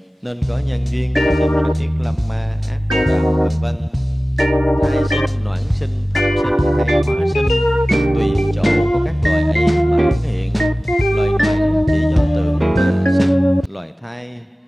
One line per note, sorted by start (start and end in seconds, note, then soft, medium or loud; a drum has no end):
0.42 1.26 C2 medium
0.42 kick soft
0.42 open hi-hat soft
0.86 closed hi-hat soft
1.15 1.71 D4 medium
1.15 1.72 D#4 soft
1.15 1.72 G4 soft
1.15 1.72 A#4 medium
1.15 open hi-hat soft
1.30 2.14 D#2 medium
1.30 kick soft
1.30 open hi-hat soft
1.75 closed hi-hat soft
2.03 open hi-hat soft
2.18 3.02 G#1 medium
2.18 kick soft
2.18 open hi-hat soft
2.62 closed hi-hat soft
2.90 3.47 C4 medium
2.90 3.47 D#4 soft
2.90 3.47 F#4 medium
2.90 3.48 A#4 medium
2.90 open hi-hat soft
3.06 3.75 D#2 medium
3.06 kick soft
3.06 open hi-hat soft
3.50 closed hi-hat soft
3.79 3.87 D#2 soft
3.93 4.78 C2 medium
3.93 kick soft
3.93 open hi-hat soft
4.38 5.06 D4 medium
4.38 5.06 D#4 soft
4.38 5.07 G4 soft
4.38 5.07 A#4 medium
4.38 closed hi-hat soft
4.82 5.67 G1 medium
4.82 kick soft
4.82 open hi-hat soft
5.11 5.25 D4 medium
5.11 5.25 D#4 soft
5.11 5.25 G4 soft
5.11 5.26 C5 medium
5.27 closed hi-hat soft
5.56 open hi-hat soft
5.70 6.40 G1 medium
5.70 kick soft
5.70 open hi-hat soft
6.15 6.82 D4 soft
6.15 6.83 F4 soft
6.15 6.83 G4 soft
6.15 6.83 B4 medium
6.15 closed hi-hat soft
6.44 6.52 G1 soft
6.59 7.14 D2 medium
6.59 kick soft
6.59 open hi-hat soft
6.88 7.01 D4 medium
6.88 7.02 F4 soft
6.88 7.02 G4 medium
6.88 7.02 D5 medium
7.03 closed hi-hat soft
7.07 7.32 G4 medium
7.18 7.31 F2 medium
7.32 7.46 D2 medium
7.32 7.48 G#4 medium
7.47 8.31 C2 medium
7.47 7.85 A#4 loud
7.47 kick soft
7.47 open hi-hat soft
7.89 8.59 D#3 medium
7.89 8.59 A#3 medium
7.89 7.92 F#4 medium
7.89 snare medium
7.89 closed hi-hat soft
7.93 8.59 D4 medium
7.93 8.37 G4 medium
8.35 8.90 G1 medium
8.35 8.51 G4 medium
8.35 kick soft
8.35 open hi-hat soft
8.63 8.78 D#3 medium
8.63 8.79 A#3 medium
8.63 8.79 D4 medium
8.63 9.06 F4 medium
8.63 snare medium
8.63 ride medium
8.94 9.08 C2 medium
9.09 9.23 D2 medium
9.22 10.07 D#2 medium
9.22 9.51 D#4 medium
9.22 kick soft
9.22 open hi-hat soft
9.55 10.09 F4 loud
9.67 snare medium
9.67 closed hi-hat soft
9.97 10.10 D#3 medium
9.97 10.11 A#3 medium
9.97 10.11 C#4 medium
9.97 10.11 G4 medium
10.11 10.80 A#1 medium
10.11 kick soft
10.11 open hi-hat soft
10.54 snare soft
10.54 closed hi-hat soft
10.60 10.72 D#4 medium
10.84 10.92 A#1 soft
10.84 11.00 F4 medium
10.84 open hi-hat soft
10.98 11.83 G#1 medium
10.98 11.37 G4 loud
10.98 kick soft
10.98 open hi-hat soft
11.39 11.44 D4 medium
11.39 snare medium
11.39 closed hi-hat soft
11.44 11.87 D#4 medium
11.87 12.71 D#2 medium
11.87 12.18 D#4 medium
11.87 kick soft
11.87 open hi-hat soft
12.16 12.58 D4 medium
12.16 kick medium
12.16 ride medium
12.60 13.16 F#3 medium
12.60 13.17 A#3 medium
12.60 13.17 E4 medium
12.60 13.17 G#4 medium
12.75 13.59 F#2 medium
12.75 12.90 C4 medium
12.75 kick soft
12.75 open hi-hat soft
13.06 13.60 C#4 loud
13.20 snare medium
13.20 closed hi-hat soft